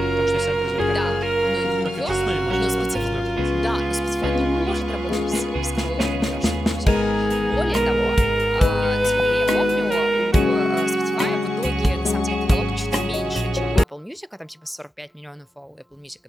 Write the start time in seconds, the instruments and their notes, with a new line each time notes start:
Already playing: fingered electric bass F#1, clean electric guitar F#3 C#4 F4 A#4, grand piano F#3 C#4 F4 A#4, alto saxophone A#4, string section A#4 F5 F6
0.35 clean electric guitar F#3 C#4 F4 A#4
0.77 fingered electric bass F#1, grand piano F#3 C#4 F4 A#4, clean electric guitar F#3 C#4 F4 A#4, alto saxophone G#4
1.21 clean electric guitar F#3 C#4 F4 A#4, alto saxophone A#4
1.42 clean electric guitar C#4 F4 A#4
1.64 grand piano F#3 C#4 A#4 F5
1.86 clean electric guitar C#4 F4 A#4
2.06 fingered electric bass F#1, clean electric guitar F#3 C#4 F4 A#4, alto saxophone F#4
2.29 clean electric guitar C#4 F4 A#4
2.50 fingered electric bass A#1, grand piano F#3 C#4 A#4 F5, clean electric guitar F#3 C#4 A#4, alto saxophone F#4
2.93 fingered electric bass G#1, clean electric guitar F#3 C#4 F4 A#4, alto saxophone F4
3.36 fingered electric bass C#2, clean electric guitar C#3 G#3 B3 F4 G#4, grand piano C#3 G#3 C#4 F4 B4, string section B4 F5 C#6
3.79 clean electric guitar G#3 B3 F4 G#4
4.22 fingered electric bass C#2, clean electric guitar C#3 G#3 B3 F4 G#4, grand piano G#3 C#4 F4 B4
4.67 clean electric guitar G#3 B3 F4 G#4
4.88 clean electric guitar B3 F4 G#4
5.08 grand piano G#3 C#4 F4 G#4, snare
5.32 clean electric guitar B3 F4 G#4, snare
5.54 fingered electric bass C#2, clean electric guitar G#3 B3 F4 G#4
5.76 clean electric guitar B3 F4 G#4, snare
5.97 clean electric guitar C#3 G#3 B3 F4 G#4, grand piano G#3 C#4 F4 C#5, snare
6.22 snare
6.43 fingered electric bass D#2, clean electric guitar G#3 B3 F4 G#4, snare
6.66 snare
6.86 fingered electric bass G#1, grand piano G#2 G#3 B3 D#4 A#4, clean electric guitar G#2 D#3 G#3 B3 D#4 A#4, string section B3 G#4 A#5, alto saxophone G#4, kick, crash
7.30 clean electric guitar G#3 B3 D#4 A#4, closed hi-hat
7.52 fingered electric bass B1
7.73 clean electric guitar G#2 D#3 G#3 B3 D#4 A#4, grand piano G#3 B3 D#4 A#4, alto saxophone A#4, cross-stick, closed hi-hat
8.17 fingered electric bass G#1, clean electric guitar G#3 B3 D#4 A#4, kick, closed hi-hat
8.40 closed hi-hat
8.60 fingered electric bass G#1, grand piano G#3 B3 D#4 B4, alto saxophone B4, kick, closed hi-hat
8.82 clean electric guitar G#3 B3 D#4 A#4
9.04 clean electric guitar G#3 B3 D#4 A#4, closed hi-hat
9.26 clean electric guitar G#3 B3 D#4 A#4
9.47 clean electric guitar G#2 D#3 G#3 B3 D#4, grand piano G#3 B3 D#4 F#4, cross-stick, closed hi-hat
9.69 closed hi-hat
9.90 clean electric guitar G#3 B3 D#4 A#4, alto saxophone A#4, closed hi-hat
10.12 clean electric guitar G#3 B3 D#4 A#4
10.33 fingered electric bass C#2, clean electric guitar C#3 F#3 C#4 F#4 G#4, grand piano C#3 F#3 G#3 C#4 G#4, alto saxophone F#4, string section G#4 F#5 C#6, kick, closed hi-hat
10.77 clean electric guitar F#3 C#4 F#4 G#4, closed hi-hat
11.19 clean electric guitar C#3 F#3 C#4 F#4 G#4, grand piano F#3 G#3 C#4 G#4, cross-stick, closed hi-hat
11.63 fingered electric bass C#2, clean electric guitar F#3 C#4 F#4 G#4, closed hi-hat
11.85 kick, closed hi-hat
12.05 grand piano F#3 G#3 C#4 F#4, closed hi-hat
12.28 clean electric guitar C#4 F#4 G#4
12.49 fingered electric bass G#1, clean electric guitar F#3 C#4 F#4 G#4, kick, closed hi-hat
12.71 clean electric guitar C#4 F#4 G#4
12.92 clean electric guitar C#3 F#3 C#4 F#4 G#4, grand piano F4 C#5, cross-stick, closed hi-hat
13.13 grand piano F#4 D#5, closed hi-hat
13.35 fingered electric bass A#1, clean electric guitar F#3 C#4 F#4 G#4, closed hi-hat
13.56 clean electric guitar C#4 F#4 G#4, grand piano F4 C#5
13.76 fingered electric bass D#2, clean electric guitar D#3 F#3 D#4 F#4 A#4, grand piano D#3 F#3 A#3 D#4 A#4, string section F#4 A#4 D#6, alto saxophone G#4, kick, closed hi-hat